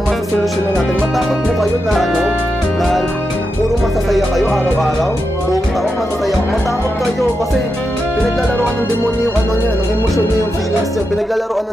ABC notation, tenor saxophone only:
X:1
M:4/4
L:1/8
Q:1/4=129
K:Fm
V:1 name="Tenor saxophone"
B, A,2 C E3 z | F3 E4 z | z G, C2 B,2 z2 | z8 |
z C F2 D2 z2 | z8 |]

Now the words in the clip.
masusolusyonan natin. Matakot po kayo na ano, na puro masasaya kayo araw-araw, buong taon masasaya. Matakot kayo kasi pinaglalaroan ng demonyo yung ano niya, ng emosyon niya, yung feelings niya. Pinaglalaroan